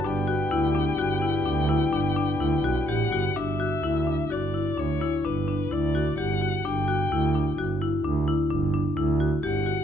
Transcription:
X:1
M:7/4
L:1/8
Q:1/4=128
K:G
V:1 name="Violin"
g12 f2 | e4 d2 ^c2 B2 d2 f2 | g4 z8 f2 |]
V:2 name="Marimba"
D F E D F E D E D D E F G F | D F E D F E D E D D E F G F | D F E D F E D E D D E F G F |]
V:3 name="Harmonium"
[G,B,G]12- [G,B,G]2 | z12 z2 | z12 z2 |]
V:4 name="Double bass" clef=bass
G,,,2 D,,2 G,,,2 D,,2 G,,,2 D,, B,,, A,,, G,,, | G,,,2 D,,2 G,,,2 D,, z G,,,2 D,,2 G,,,2 | G,,,2 D,,2 G,,,2 D,, z G,,,2 D,,2 G,,,2 |]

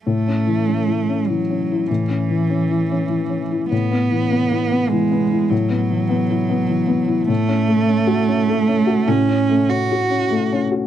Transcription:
X:1
M:3/4
L:1/8
Q:1/4=99
K:A
V:1 name="Felt piano"
(3A,, C E, (3C E C (3E, C E | (3A,, C E, (3C E C (3E, C E | (3A,, B, E, (3B, E B, (3E, B, E | (3A,, B, E, (3B, E B, (3E, B, E |
(3A,, C A, (3C F C (3A, C F | (3A,, C A, (3C F C (3A, C F |]
V:2 name="Cello"
A,4 F,2 | E,6 | B,4 G,2 | F,6 |
A,6 | C2 F3 z |]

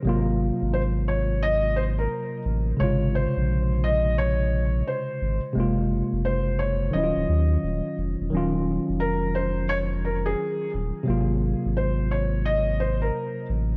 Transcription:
X:1
M:4/4
L:1/16
Q:"Swing 16ths" 1/4=87
K:Ebdor
V:1 name="Felt piano"
z4 c2 d2 e2 c B3 z2 | d2 c4 e2 d4 c3 z | z4 c2 d2 e6 z2 | z4 B2 c2 d2 B A3 z2 |
z4 c2 d2 e2 c B3 z2 |]
V:2 name="Tine electric piano" clef=bass
[C,G,B,F]16 | [C,D,A,F]16 | [C,A,B,F]8 [E,G,D_F=F]8 | [E,G,DF]16 |
[C,G,B,F]16 |]
V:3 name="Sub bass" clef=bass
A,,,3 A,,,8- A,,, z2 =A,,,2 | A,,,3 B,,,8- B,,, z2 A,,, z | G,,,3 G,,,4- G,,, E,,, E,,, E,,2 E,,, z F,,, _F,,, | E,,,3 F,,,8- F,,, z2 E,,, z |
A,,,3 A,,,8- A,,, z2 =A,,,2 |]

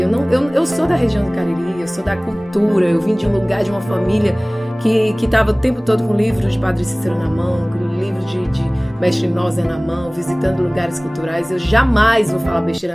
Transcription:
X:1
M:4/4
L:1/16
Q:"Swing 16ths" 1/4=75
K:Dm
V:1 name="Analog synth pad"
[F,CGA]16 | [B,CFd]16 | [A,EG=B]16 | [D,DF]12- [D,DF]2 [F,CGA]2 |]
V:2 name="Tine electric piano"
[F,CAe]2 z [F,CAe]4- [F,CAe] z4 z [F,CAc]2 z | [B,,B,Ad]2 z [B,,B,A^cd]4- [B,,B,Acd] z4 z [B,,B,Af]2 z | [A,,G,C=B]2 z [A,,G,CB]4- [A,,G,CB] z4 z [A,,G,CE]2 z | [D,CFe]2 z [D,CFf]4- [D,CFf] z4 z [D,CFe] [F,C^GAe]2 |]
V:3 name="Upright bass" clef=bass
F,,2 z2 C,,2 z4 F,,2 z4 | B,,,2 z2 F,,2 z4 C,,2 z3 G,,, | A,,,2 z2 E,,2 z4 C,,2 z4 | D,,2 z2 A,,,2 z4 C,,2 z2 F,,2 |]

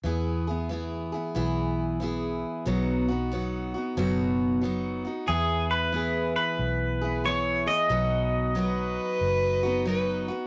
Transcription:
X:1
M:4/4
L:1/8
Q:"Swing" 1/4=92
K:E
V:1 name="Fiddle"
z8 | z8 | z8 | z2 B4 B z |]
V:2 name="Pedal steel guitar"
z8 | z8 | G B2 B3 c d- | d6- d z |]
V:3 name="Steel-string acoustic guitar"
[E,B,EG] [B,EG] [E,B,EG] [B,EG] [E,B,EG]2 [E,B,EG]2 | [B,,F,B,DF] [B,DF] [F,B,DF] [B,DF] [B,,F,B,DF]2 [F,B,DF] [B,DF] | [E,B,EG]2 [E,B,EG]3 [B,EG] [E,B,EG] [B,EG] | [B,,F,B,DF]2 [F,B,DF]3 [B,DF] [F,B,DF] [B,DF] |]
V:4 name="Fingered electric bass" clef=bass
E,,4 B,,,4 | B,,,4 F,,,4 | E,,4 B,,,4 | B,,,4 F,,,4 |]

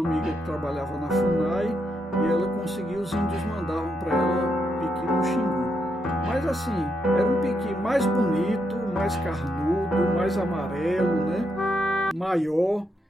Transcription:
X:1
M:3/4
L:1/8
Q:1/4=61
K:Em
V:1 name="Oboe"
z6 | z6 | z6 | z4 z G |]
V:2 name="Grand piano"
E,,2 [G,B,B]2 [G,B,B]2 | E,,2 [F,CA]2 [F,CA]2 | E,,2 [G,B,B]2 [G,B,B]2 | E,,2 [G,B,B]2 [G,B,B]2 |]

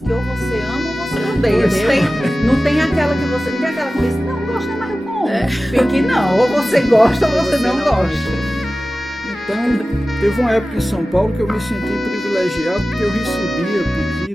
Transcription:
X:1
M:4/4
L:1/16
Q:"Swing 16ths" 1/4=84
K:B
V:1 name="Muted trumpet"
B8 d4 c4 | B4 A2 z2 B4 z4 | B8 d4 c4 | A4 G2 z2 A4 z4 |
B8 d4 c4 |]
V:2 name="Tine electric piano"
z2 [D,A,B,CF]2 z2 [D,F,B,CG]2 z4 [D,A,B,CG]2 z2 | [=G,B,CEF]2 z4 [G,B,CE=G]2 z8 | [G,B,CD^E]2 z12 [G,CD=EA]2 | z6 [G,CDEA]6 [=G,=C=DEB]2 z2 |
z2 [B,CDFB]6 z2 [B,CDFc]6 |]
V:3 name="Fingered electric bass" clef=bass
B,,,6 z A,,,4- A,,, z B,,, D,,2 | E,,4 z2 E,,6 z2 B,,,2 | C,,6 z B,,,4- B,,, C,, D,, B,,,2 | C,,6 z C,,4- C,, =C,, z =A,,,2 |
B,,,4 z3 A,,,4- A,,, z B,,, D,,2 |]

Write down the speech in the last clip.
que ou você ama ou você odeia. Não tem, não tem aquela que você. Não tem aquela comida assim, não, não gosto não, mas eu como. É. Piqui não. Ou você gosta ou, ou você, você, não, não gosta. gosta. Então, teve uma época em São Paulo que eu me senti privilegiado porque eu recebia piqui